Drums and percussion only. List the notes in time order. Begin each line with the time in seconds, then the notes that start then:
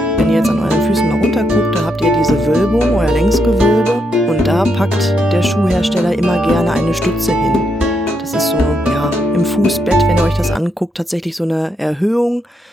0.18 high bongo, low bongo, high conga, maracas
0.44 high conga, claves, maracas
0.70 high bongo, high conga, maracas
0.97 high conga, maracas
1.23 high bongo, high conga, claves, maracas
1.49 high conga, maracas
1.76 high bongo, high conga, maracas
2.02 high conga, claves, maracas
2.28 high bongo, low bongo, high conga, maracas
2.55 high conga, maracas
2.81 high bongo, high conga, claves, maracas
3.07 high bongo, high conga, maracas
3.33 high bongo, high conga, maracas
3.60 high bongo, high conga, maracas
3.86 high bongo, high conga, claves, maracas
4.12 high bongo, high conga, maracas
4.39 high bongo, low bongo, high conga, maracas
4.65 high conga, claves, maracas
4.91 high bongo, high conga, maracas
5.18 high conga, maracas
5.44 high bongo, high conga, claves, maracas
5.70 high conga, maracas
5.96 high bongo, high conga, maracas
6.23 high conga, claves, maracas
6.49 high bongo, low bongo, high conga, maracas
6.75 high conga, maracas
7.02 high bongo, high conga, claves, maracas
7.28 high bongo, high conga, maracas
7.54 high bongo, high conga, maracas
7.81 high bongo, high conga, maracas
8.07 high bongo, high conga, claves, maracas
8.33 high bongo, high conga, maracas
8.59 high bongo, low bongo, high conga, maracas
8.86 high bongo, high conga, claves, maracas
9.04 low bongo
9.12 high bongo, high conga, maracas
9.38 high conga, maracas
9.64 high bongo, high conga, claves, maracas
9.91 high conga, maracas
10.17 high bongo, high conga, maracas
10.44 high conga, claves, maracas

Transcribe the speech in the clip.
wenn ihr jetzt an euren Füßen mal runterguckt, da habt ihr diese Wölbung, euer Längsgewölbe, und da packt der Schuhhersteller immer gerne eine Stütze hin. Das ist so, ja, im Fußbett, wenn ihr euch das anguckt, tatsächlich so eine Erhöhung,